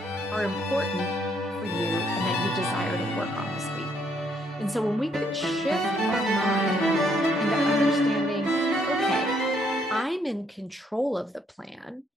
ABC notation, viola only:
X:1
M:3/4
L:1/16
Q:1/4=109
K:D
V:1 name="Viola"
D12 | C4 D4 C4 | D4 D6 z2 | [K:G] D,2 E,2 F, G, A, B, A, G,2 F, |
E, D,2 E, D,6 z2 | C4 C4 C4 |]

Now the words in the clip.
are important for you and that you desire to work on this week. And so when we can shift our mind into understanding, okay, I'm in control of the plan.